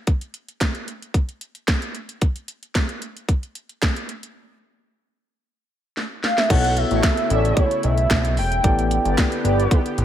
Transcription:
0.07 kick, closed hi-hat
0.21 closed hi-hat
0.34 closed hi-hat
0.48 closed hi-hat
0.61 kick, snare, clap, closed hi-hat
0.75 closed hi-hat
0.88 closed hi-hat
1.02 closed hi-hat
1.14 kick, closed hi-hat
1.29 closed hi-hat
1.41 closed hi-hat
1.55 closed hi-hat
1.68 kick, snare, clap, closed hi-hat
1.82 closed hi-hat
1.95 closed hi-hat
2.09 closed hi-hat
2.21 kick, closed hi-hat
2.36 closed hi-hat
2.48 closed hi-hat
2.63 closed hi-hat
2.75 kick, snare, clap, closed hi-hat
2.89 closed hi-hat
3.02 closed hi-hat
3.17 closed hi-hat
3.29 kick, closed hi-hat
3.43 closed hi-hat
3.55 closed hi-hat
3.69 closed hi-hat
3.82 kick, snare, clap, closed hi-hat
3.96 closed hi-hat
4.09 closed hi-hat
4.23 closed hi-hat
5.97 snare
6.24 F5, snare
6.37 E5, snare
6.49 B1 C#3 A3 B3 E4 F#4 A4 C#5 F#5, kick, closed hi-hat, crash
6.64 closed hi-hat
6.77 E5, closed hi-hat
6.90 A1 A3 F#4 C#5, closed hi-hat
7.03 kick, snare, clap, closed hi-hat
7.17 closed hi-hat
7.30 A1 C#4 A4 D5 E5, closed hi-hat
7.45 closed hi-hat
7.57 C#5, kick, closed hi-hat
7.71 closed hi-hat
7.83 B1 E5, closed hi-hat
7.98 closed hi-hat
8.10 B1, kick, snare, clap, closed hi-hat
8.25 closed hi-hat
8.37 E1 G5, open hi-hat
8.52 closed hi-hat
8.63 A1 D3 B3 E4 G4 A4 D5, kick, closed hi-hat
8.79 closed hi-hat
8.91 closed hi-hat
9.05 G1 B3 G4 D5, closed hi-hat
9.18 kick, snare, clap, closed hi-hat
9.32 closed hi-hat
9.44 G1 B3 G4 D5, closed hi-hat
9.60 closed hi-hat
9.71 kick, closed hi-hat
9.86 closed hi-hat
9.98 A1, closed hi-hat

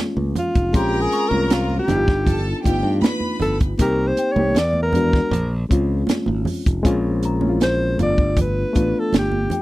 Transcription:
Already playing: G#3 A#3 C#4 F4
0.17 C#2, high conga
0.35 F4, closed hi-hat, muted conga, low conga
0.55 F1, kick, closed hi-hat
0.73 A#1 G#3 C4 C#4 F4 G4 A#4 A#5 C6, kick, closed hi-hat, muted conga
1.01 G#4
1.12 C#6, closed hi-hat, muted conga
1.29 C2 G#3 C4 C#4 A#4, high conga
1.34 F4
1.50 F4, snare, closed hi-hat, muted conga
1.70 high conga
1.79 G4
1.88 G1 B3 D4 D#4 E4, closed hi-hat, muted conga, low conga
1.98 F4
2.08 kick, snare
2.26 A4 A5, kick, closed hi-hat, muted conga, low conga
2.64 G1 A3 D4 D#4 F4 G4 G5, kick, closed hi-hat, muted conga
2.70 B3
2.83 G2
3.02 B4 B5, snare, closed hi-hat, muted conga, high conga
3.20 high conga
3.40 G1 A4, closed hi-hat, low conga
3.60 kick, closed hi-hat
3.78 C2 A#3 C4 D#4 A#4, kick, closed hi-hat, muted conga
3.82 G4
4.07 C5
4.17 G5, closed hi-hat, muted conga
4.32 C2 A#3 C#5, high conga
4.37 C4 D#4 G4
4.54 E2 D5, snare, closed hi-hat, muted conga
4.73 high conga
4.83 A#4
4.93 G#3 B3 D4 F#4, closed hi-hat, low conga
5.13 kick, snare
5.31 A#1, closed hi-hat, low conga
5.69 C#2 G#3 C4 C#4 F4, kick, closed hi-hat
6.07 muted fingered electric bass stroke, snare, closed hi-hat, high conga
6.26 G#1, high conga
6.45 open hi-hat, muted conga, low conga
6.66 F1, kick, closed hi-hat
6.83 A#1 G#3 C4 C#4 F4, kick, closed hi-hat
7.23 A#5, closed hi-hat, muted conga
7.39 G#3 C4 C#4 E4, high conga
7.49 F4
7.60 C5, snare, closed hi-hat, muted conga
7.97 G1 A3 B3 D4 F4, closed hi-hat, muted conga, low conga
8.03 D5
8.18 kick
8.37 kick, closed hi-hat, low conga
8.42 B4
8.73 A1 A3 B3 D4 F4, kick, closed hi-hat, muted conga
9.00 A4
9.13 G1, snare, closed hi-hat, muted conga, high conga
9.18 G4
9.32 high conga
9.50 G5, closed hi-hat, muted conga, low conga

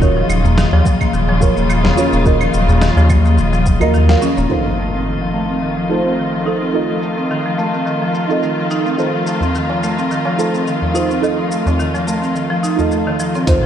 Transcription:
Already playing: D#1 D#5
0.00 C#3 D#3 F4 F#4 A#4 C#5, kick, cabasa
0.17 F3
0.29 D#1 F#3, cabasa, claves
0.45 A#3, tabla tin, tabla ge, cabasa
0.58 D#3, snare, cabasa
0.73 D#2 F3, tabla na
0.86 F#3, kick, cabasa
1.01 A#3, kick, cabasa, claves
1.13 D#1 D#3, cabasa
1.29 F3, tabla na
1.41 F#3 F4 F#4 A#4 C#5, kick, cabasa
1.57 D#1 A#3, cabasa
1.70 D#3, cabasa, claves
1.84 F3, snare, tabla tin, tabla ge
1.97 C#4 F4 F#4 A#4 C#5, cabasa
2.13 D#1 A#3, cabasa
2.25 D#3 F4 F#4 A#4 D#5, kick, cabasa
2.41 F3, cabasa, claves
2.54 D#1 F#3, cabasa
2.68 A#3, tabla na, tabla tin, tabla ge, cabasa
2.81 D#3, snare, cabasa
2.97 D#2 F3, tabla na, cabasa
3.10 F#3, kick, cabasa, claves
3.25 A#3, cabasa
3.38 D#1 D#3, cabasa
3.53 F3, cabasa
3.66 F#3, kick, cabasa
3.80 D#2 A#3 F4 F#4 A#4 D#5, tabla ge, cabasa, claves
3.94 D#3, cabasa
4.08 F3 F4 F#4 A#4 F5, snare, tabla tin, cabasa
4.22 C#4, cabasa
4.37 D#1 A#3, tabla tin, cabasa
4.49 D#3 A3 D#4 F4 A4 C5 D#5, impact, cabasa
4.65 F3
4.78 A3, cabasa
4.93 C4, cabasa
5.06 D#3, cabasa
5.21 F3
5.34 A3, cabasa
5.49 C4, cabasa
5.62 D#3, cabasa
5.77 F3
5.89 A3 D#4 F4 A4 C5, cabasa
6.06 C4, cabasa
6.18 D#3, cabasa
6.34 F3
6.46 D#4 F4 A4 C5, cabasa
6.62 C4, cabasa
6.73 D#3 D#4 F4 A4 D#5, cabasa
6.90 F3
7.03 A3, cabasa
7.18 C4, cabasa
7.31 D#3, cabasa
7.46 F3
7.58 A3, cabasa
7.74 C4, cabasa
7.86 D#3, cabasa
8.02 F3
8.14 A3, cabasa
8.28 C4 D#4 F4 A4 D#5, cabasa
8.43 D#3, cabasa
8.58 F3
8.71 D#4, cabasa
8.86 C4, cabasa
8.97 D#3 D#4 F4 A4 C5, cabasa
9.15 F3
9.27 A3, cabasa
9.41 C4, tabla ge, cabasa
9.55 D#3, cabasa
9.70 F3, tabla na
9.83 A3, cabasa
9.98 C4, cabasa
10.11 D#3, cabasa
10.25 F3, tabla na, tabla tin
10.38 A3 D#4 F4 A4 C5, cabasa
10.55 C4, cabasa
10.67 D#3, cabasa
10.82 F3, tabla tin, tabla ge
10.93 D#4 F4 A4 C5, cabasa
11.11 C4, cabasa
11.22 D#3 D#4 F4 A4 D#5, cabasa
11.39 F3
11.52 A3, cabasa
11.66 C4, tabla na, tabla tin, tabla ge, cabasa
11.80 D#3, cabasa
11.94 F3, tabla na, cabasa
12.07 A3, cabasa
12.22 C4, cabasa
12.35 D#3, cabasa
12.50 F3
12.63 D#4, cabasa
12.76 A3 D#4 F4 A4 D#5, tabla ge, cabasa
12.92 A3, cabasa
13.07 D#3, tabla tin
13.20 F3, cabasa
13.35 C4, tabla tin, cabasa
13.46 D#3 A3 D#4 F4 A4 C5, kick, closed hi-hat, impact, cabasa

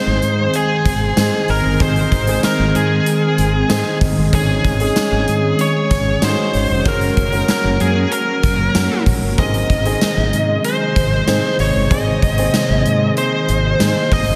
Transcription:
Already playing: D#3 G#3 C4 D#4 G#4 C5
0.07 G#1
0.22 G#2, closed hi-hat, tambourine
0.54 G#4, closed hi-hat, tambourine
0.85 G#1, kick, closed hi-hat, tambourine
1.16 G#2 C4 D#4 G#4, snare, closed hi-hat, tambourine
1.48 G#1 A#4, open hi-hat, tambourine
1.65 G1
1.80 G#1 C4 D#4 G#4 C5, kick, closed hi-hat, tambourine
1.96 closed hi-hat
2.12 G#1, kick, closed hi-hat, tambourine
2.27 C4 D#4 G#4, closed hi-hat
2.43 A#4, snare, closed hi-hat, tambourine
2.59 G#1
2.75 G#2 G#4, closed hi-hat, tambourine
3.06 closed hi-hat, tambourine
3.38 G#1, closed hi-hat, tambourine
3.69 G#2 C4 D#4 G#4, snare, closed hi-hat, tambourine
4.01 G#1, kick, open hi-hat, tambourine
4.17 G1
4.33 G#1 C#4 D#4 G#4, kick, closed hi-hat, tambourine
4.64 G#1, kick, closed hi-hat
4.80 C#4 D#4 G#4, closed hi-hat
4.96 snare, closed hi-hat, tambourine
5.12 G#1
5.28 G#2, closed hi-hat, tambourine
5.59 C#5, closed hi-hat, tambourine
5.90 G#1, kick, closed hi-hat, tambourine
6.22 G#2 C#4 D#4 F#4 C5, snare, closed hi-hat, tambourine
6.30 G#4
6.54 G#1, open hi-hat, tambourine
6.70 F1
6.85 F#1 F#3 A#3 C#4 F#4 A#4, kick, closed hi-hat, tambourine
7.01 closed hi-hat
7.17 F#1, kick, closed hi-hat
7.32 C#4 F#4 A#4, closed hi-hat
7.48 A#4, snare, closed hi-hat, tambourine
7.65 F#1
7.80 F#2 G#4, closed hi-hat, tambourine
8.12 A#4, closed hi-hat
8.43 F#1, kick, closed hi-hat, tambourine
8.75 F#2 C#4 F#4 A#4, snare, closed hi-hat, tambourine
9.06 A#1, kick, open hi-hat, tambourine
9.23 G1
9.38 G#1 C3 D#3 G#3 C4 D#4 G#4 D#5, kick, closed hi-hat, tambourine
9.54 closed hi-hat
9.70 G#1, kick, closed hi-hat, tambourine
9.85 C4 D#4 G#4, closed hi-hat
10.01 snare, closed hi-hat, tambourine
10.17 G#1
10.33 G#2, closed hi-hat, tambourine
10.64 C5, closed hi-hat
10.96 G#1, kick, closed hi-hat, tambourine
11.27 G#2 C4 D#4 G#4, snare, closed hi-hat, tambourine
11.59 G#1 C#5, open hi-hat, tambourine
11.75 G1
11.91 G#1 A#3 C4 D#4 G#4 D#5, kick, closed hi-hat, tambourine
12.22 G#1, kick, closed hi-hat
12.38 C4 D#4 G#4, closed hi-hat
12.54 snare, closed hi-hat, tambourine
12.70 G#1
12.85 G#2, closed hi-hat, tambourine
13.17 C5, closed hi-hat, tambourine
13.48 G#1, closed hi-hat, tambourine
13.80 G#2 C4 D#4 G#4, snare, closed hi-hat, tambourine
14.11 G#1 D#5, kick, open hi-hat, tambourine
14.28 G1

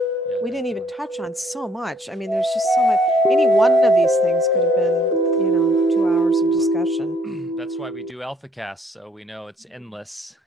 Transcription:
Already playing: B4
2.28 E5
2.66 F#5
3.09 E5
3.25 G4
4.04 C5
4.55 B4
5.12 E4

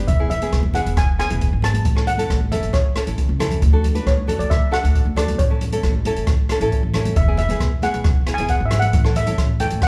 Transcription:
0.08 E1 E5, kick, closed hi-hat
0.19 B3 E4 G#4
0.30 E5, closed hi-hat, low conga
0.41 B3 E4 G#4, closed hi-hat, high conga
0.53 E1, kick, cross-stick, closed hi-hat
0.63 high conga
0.74 B3 E4 G#4 F#5, closed hi-hat, high conga, low conga
0.86 E1, closed hi-hat
0.97 G#5, kick, cross-stick, closed hi-hat
1.19 B3 E4 G#4 G#5, cross-stick, closed hi-hat
1.30 E1 B3 E4 G#4, closed hi-hat
1.41 kick, closed hi-hat
1.53 G#1
1.62 B3 E4 G#4 A5, cross-stick, closed hi-hat, low conga
1.74 closed hi-hat, high conga
1.85 A1, kick, closed hi-hat
1.95 C#4 E4 A4, cross-stick
2.07 F#5, closed hi-hat, low conga
2.17 C#4 E4 A4, closed hi-hat, high conga
2.30 A1, kick, cross-stick, closed hi-hat
2.40 high conga
2.52 C#4 E4 A4 E5, closed hi-hat, high conga, low conga
2.63 A1, closed hi-hat
2.73 C#5, kick, cross-stick, closed hi-hat, low conga
2.96 C#4 E4 A4, cross-stick, closed hi-hat
3.07 A1 C#4 E4 A4, closed hi-hat
3.18 kick, closed hi-hat, high conga
3.29 C#2, high conga
3.39 C#4 E4 A4, cross-stick, closed hi-hat, low conga
3.51 closed hi-hat, low conga
3.62 D2, kick, closed hi-hat
3.73 D4 F#4 A4
3.84 closed hi-hat, low conga
3.95 D4 F#4 B4, closed hi-hat, high conga
4.06 D2 C#5, kick, cross-stick, closed hi-hat
4.17 high conga
4.27 D4 F#4 A4, closed hi-hat, high conga, low conga
4.39 D2 D5, closed hi-hat
4.50 E5, kick, cross-stick, closed hi-hat
4.71 D4 F#4 A4 F#5, cross-stick, closed hi-hat
4.82 D2 D4 F#4 A4, closed hi-hat
4.95 kick, closed hi-hat
5.05 D2
5.16 D4 F#4 A4 D5, cross-stick, closed hi-hat, low conga
5.28 closed hi-hat, high conga
5.38 A1 C#5, kick, closed hi-hat
5.50 C#4 E4 A4
5.61 closed hi-hat, low conga
5.72 C#4 E4 A4, closed hi-hat, high conga
5.83 A1, kick, cross-stick, closed hi-hat
5.95 high conga
6.05 C#4 E4 A4, closed hi-hat, high conga
6.16 A1, closed hi-hat
6.27 kick, cross-stick, closed hi-hat
6.49 C#4 E4 A4, cross-stick, closed hi-hat
6.60 A1 C#4 E4 A4, closed hi-hat
6.72 kick, closed hi-hat
6.83 A1
6.94 C#4 E4 A4, cross-stick, closed hi-hat, low conga
7.05 closed hi-hat, high conga
7.16 E1 E5, kick, closed hi-hat
7.28 B3 E4 G#4
7.37 E5, closed hi-hat, low conga
7.49 B3 E4 G#4, closed hi-hat, high conga
7.60 E1, kick, cross-stick, closed hi-hat
7.82 B3 E4 G#4 F#5, closed hi-hat, high conga
7.94 E1, closed hi-hat
8.04 kick, cross-stick, closed hi-hat
8.27 B3 E4 G#4, cross-stick, closed hi-hat
8.34 G#5
8.38 E1 B3 E4 G#4, closed hi-hat
8.49 F#5, kick, closed hi-hat
8.60 G#1
8.66 E5
8.71 B3 E4 G#4, cross-stick, closed hi-hat, low conga
8.79 F#5, closed hi-hat, high conga
8.93 A1, kick, closed hi-hat
9.05 C#4 E4 A4, cross-stick
9.15 E5, closed hi-hat, low conga
9.26 C#4 E4 A4, closed hi-hat, high conga
9.38 A1, kick, cross-stick, closed hi-hat
9.60 C#4 E4 A4 G5, closed hi-hat, high conga, low conga
9.71 A1, closed hi-hat
9.82 F#5, kick, cross-stick, closed hi-hat

